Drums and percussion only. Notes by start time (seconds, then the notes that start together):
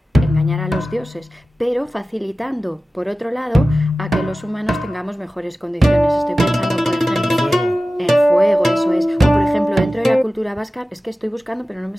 0.15 frame drum, darbuka dum
0.72 darbuka tek, frame drum
1.85 darbuka ka
2.42 darbuka ka
3.55 frame drum, darbuka dum
4.12 darbuka tek, frame drum
4.69 darbuka tek, frame drum
5.82 frame drum
6.38 frame drum
9.20 frame drum
9.77 frame drum